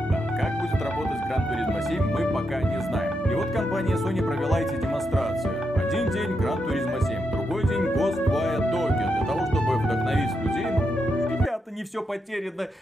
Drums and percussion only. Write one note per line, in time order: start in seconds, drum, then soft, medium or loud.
0.10 bodhran medium
0.29 bodhran medium
0.42 bodhran medium
0.60 bodhran medium
0.73 bodhran medium
0.91 bodhran medium
0.99 bodhran soft
1.05 bodhran medium
1.23 bodhran medium
1.37 bodhran medium
1.55 bodhran medium
1.68 bodhran medium
1.86 bodhran medium
2.00 bodhran medium
2.17 bodhran medium
2.24 bodhran soft
2.31 bodhran medium
2.49 bodhran soft
2.63 bodhran medium
2.80 bodhran medium
2.95 bodhran medium
3.12 bodhran medium
3.25 bodhran medium
3.43 bodhran medium
3.49 bodhran soft
3.56 bodhran medium
3.74 bodhran medium
3.88 bodhran medium
4.07 bodhran medium
4.19 bodhran medium
4.37 bodhran medium
4.51 bodhran medium
4.69 bodhran medium
4.76 bodhran soft
4.83 bodhran medium
5.00 bodhran soft
5.13 bodhran medium
5.45 bodhran medium
5.62 bodhran medium
5.76 bodhran medium
5.94 bodhran medium
6.00 bodhran soft
6.07 bodhran medium
6.25 bodhran medium
6.39 bodhran medium
6.57 bodhran medium
6.70 bodhran medium
6.88 bodhran medium
7.01 bodhran medium
7.26 bodhran soft
7.33 bodhran medium
7.51 bodhran medium
7.63 bodhran medium
7.95 bodhran medium
8.13 bodhran medium
8.27 bodhran medium
8.58 bodhran medium
8.76 bodhran medium
8.89 bodhran medium
9.08 bodhran medium
9.21 bodhran medium
9.38 bodhran medium
9.53 bodhran medium
9.84 bodhran medium
10.01 bodhran medium
10.14 bodhran medium
10.32 bodhran medium
10.46 bodhran medium
10.64 bodhran medium
10.77 bodhran medium
11.08 bodhran medium
11.27 bodhran soft
11.40 bodhran medium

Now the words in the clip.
Да, как будет работать Gran Turismo 7, мы пока не знаем. И вот компания Sony провела эти демонстрации. Один день Gran Turismo 7, в другой день Ghostwire Tokyo, для того, чтобы вдохновить людей. Ну, ребята, не все потеряно.